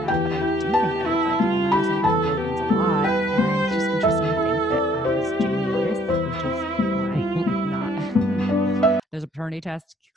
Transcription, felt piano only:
0, 0, Header, 1, 2, 480
1, 0, Start_track
1, 0, Key_signature, 0, "major"
1, 0, Tempo, 658617
1, 62, Time_signature, 6, 3, 24, 8
1, 3423, Tempo, 689655
1, 6416, End_track
2, 0, Start_track
2, 0, Title_t, "Felt piano"
2, 0, Program_c, 0, 0
2, 0, Control_c, 0, 64, 127
2, 0, Note_on_c, 0, 38, 41
2, 0, Note_on_c, 0, 57, 34
2, 0, Note_on_c, 0, 62, 40
2, 0, Note_on_c, 0, 65, 37
2, 0, Note_on_c, 0, 76, 59
2, 0, Note_on_c, 0, 77, 60
2, 59, Note_on_c, 0, 79, 76
2, 69, Note_on_c, 0, 40, 45
2, 76, Control_c, 0, 64, 0
2, 78, Note_off_c, 0, 77, 0
2, 79, Note_off_c, 0, 57, 0
2, 79, Note_off_c, 0, 65, 0
2, 79, Note_off_c, 0, 76, 0
2, 81, Note_off_c, 0, 38, 0
2, 83, Note_off_c, 0, 62, 0
2, 201, Control_c, 0, 64, 127
2, 301, Note_on_c, 0, 64, 43
2, 506, Note_off_c, 0, 79, 0
2, 536, Note_on_c, 0, 81, 74
2, 537, Note_on_c, 0, 59, 44
2, 681, Note_off_c, 0, 64, 0
2, 773, Note_on_c, 0, 64, 41
2, 919, Note_off_c, 0, 59, 0
2, 1019, Note_on_c, 0, 55, 37
2, 1155, Note_off_c, 0, 64, 0
2, 1221, Note_off_c, 0, 81, 0
2, 1251, Note_on_c, 0, 83, 79
2, 1256, Note_on_c, 0, 64, 41
2, 1396, Note_off_c, 0, 55, 0
2, 1463, Note_off_c, 0, 40, 0
2, 1472, Note_off_c, 0, 83, 0
2, 1486, Note_on_c, 0, 81, 72
2, 1489, Note_on_c, 0, 40, 50
2, 1501, Control_c, 0, 64, 0
2, 1608, Control_c, 0, 64, 127
2, 1635, Note_off_c, 0, 64, 0
2, 1727, Note_on_c, 0, 59, 44
2, 1969, Note_on_c, 0, 55, 45
2, 2114, Note_off_c, 0, 59, 0
2, 2181, Note_off_c, 0, 81, 0
2, 2217, Note_on_c, 0, 64, 42
2, 2217, Note_on_c, 0, 79, 66
2, 2358, Note_off_c, 0, 55, 0
2, 2440, Note_off_c, 0, 79, 0
2, 2464, Note_on_c, 0, 55, 43
2, 2603, Note_off_c, 0, 64, 0
2, 2703, Note_on_c, 0, 64, 35
2, 2845, Note_off_c, 0, 55, 0
2, 2907, Note_off_c, 0, 40, 0
2, 2938, Note_on_c, 0, 76, 69
2, 2940, Note_off_c, 0, 64, 0
2, 2943, Note_on_c, 0, 40, 46
2, 2951, Control_c, 0, 64, 0
2, 3058, Control_c, 0, 64, 127
2, 3183, Note_on_c, 0, 64, 46
2, 3396, Note_off_c, 0, 76, 0
2, 3428, Note_on_c, 0, 74, 66
2, 3432, Note_on_c, 0, 60, 35
2, 3570, Note_off_c, 0, 64, 0
2, 3648, Note_off_c, 0, 74, 0
2, 3666, Note_on_c, 0, 72, 55
2, 3668, Note_on_c, 0, 64, 37
2, 3811, Note_off_c, 0, 60, 0
2, 3909, Note_on_c, 0, 55, 32
2, 4053, Note_off_c, 0, 64, 0
2, 4121, Note_off_c, 0, 72, 0
2, 4148, Note_on_c, 0, 71, 49
2, 4153, Note_on_c, 0, 64, 30
2, 4296, Note_off_c, 0, 55, 0
2, 4366, Note_off_c, 0, 40, 0
2, 4374, Note_off_c, 0, 71, 0
2, 4389, Note_on_c, 0, 40, 35
2, 4389, Note_on_c, 0, 72, 51
2, 4404, Control_c, 0, 64, 0
2, 4539, Note_off_c, 0, 64, 0
2, 4543, Control_c, 0, 64, 127
2, 4639, Note_on_c, 0, 60, 32
2, 4877, Note_on_c, 0, 55, 31
2, 5018, Note_off_c, 0, 60, 0
2, 5082, Note_off_c, 0, 72, 0
2, 5109, Note_on_c, 0, 64, 29
2, 5256, Note_off_c, 0, 55, 0
2, 5347, Note_on_c, 0, 55, 27
2, 5495, Note_off_c, 0, 64, 0
2, 5594, Note_on_c, 0, 64, 29
2, 5737, Note_off_c, 0, 55, 0
2, 5805, Note_off_c, 0, 40, 0
2, 5829, Note_on_c, 0, 43, 53
2, 5834, Note_off_c, 0, 64, 0
2, 5846, Control_c, 0, 64, 0
2, 5975, Control_c, 0, 64, 127
2, 6064, Note_on_c, 0, 74, 69
2, 6073, Note_on_c, 0, 62, 53
2, 6286, Note_off_c, 0, 74, 0
2, 6299, Note_on_c, 0, 76, 85
2, 6311, Note_on_c, 0, 59, 48
2, 6416, Note_off_c, 0, 43, 0
2, 6416, Note_off_c, 0, 59, 0
2, 6416, Note_off_c, 0, 62, 0
2, 6416, Note_off_c, 0, 76, 0
2, 6416, End_track
0, 0, End_of_file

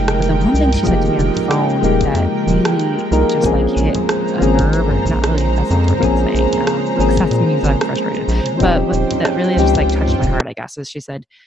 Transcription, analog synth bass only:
0, 0, Header, 1, 2, 480
1, 0, Start_track
1, 0, Tempo, 645161
1, 641, Time_signature, 4, 2, 24, 8
1, 7743, End_track
2, 0, Start_track
2, 0, Title_t, "Analog synth bass"
2, 0, Program_c, 0, 38
2, 0, Note_on_c, 0, 29, 94
2, 349, Note_off_c, 0, 29, 0
2, 401, Note_on_c, 0, 36, 98
2, 575, Note_off_c, 0, 36, 0
2, 644, Note_on_c, 0, 29, 106
2, 816, Note_off_c, 0, 29, 0
2, 879, Note_on_c, 0, 29, 98
2, 972, Note_off_c, 0, 29, 0
2, 1361, Note_on_c, 0, 27, 87
2, 1535, Note_off_c, 0, 27, 0
2, 1596, Note_on_c, 0, 41, 106
2, 1691, Note_off_c, 0, 41, 0
2, 1838, Note_on_c, 0, 27, 94
2, 1932, Note_off_c, 0, 27, 0
2, 2317, Note_on_c, 0, 36, 106
2, 2411, Note_off_c, 0, 36, 0
2, 2560, Note_on_c, 0, 34, 100
2, 2735, Note_off_c, 0, 34, 0
2, 2800, Note_on_c, 0, 34, 106
2, 2893, Note_off_c, 0, 34, 0
2, 3285, Note_on_c, 0, 32, 91
2, 3710, Note_off_c, 0, 32, 0
2, 3761, Note_on_c, 0, 34, 88
2, 4188, Note_off_c, 0, 34, 0
2, 4244, Note_on_c, 0, 41, 100
2, 4416, Note_off_c, 0, 41, 0
2, 4483, Note_on_c, 0, 34, 110
2, 4656, Note_off_c, 0, 34, 0
2, 4720, Note_on_c, 0, 34, 103
2, 4813, Note_off_c, 0, 34, 0
2, 5200, Note_on_c, 0, 32, 87
2, 5374, Note_off_c, 0, 32, 0
2, 5438, Note_on_c, 0, 46, 104
2, 5532, Note_off_c, 0, 46, 0
2, 5678, Note_on_c, 0, 32, 96
2, 5772, Note_off_c, 0, 32, 0
2, 6160, Note_on_c, 0, 34, 105
2, 6253, Note_off_c, 0, 34, 0
2, 6401, Note_on_c, 0, 27, 105
2, 6575, Note_off_c, 0, 27, 0
2, 6637, Note_on_c, 0, 27, 102
2, 6731, Note_off_c, 0, 27, 0
2, 7120, Note_on_c, 0, 37, 84
2, 7548, Note_off_c, 0, 37, 0
2, 7603, Note_on_c, 0, 27, 95
2, 7743, Note_off_c, 0, 27, 0
2, 7743, End_track
0, 0, End_of_file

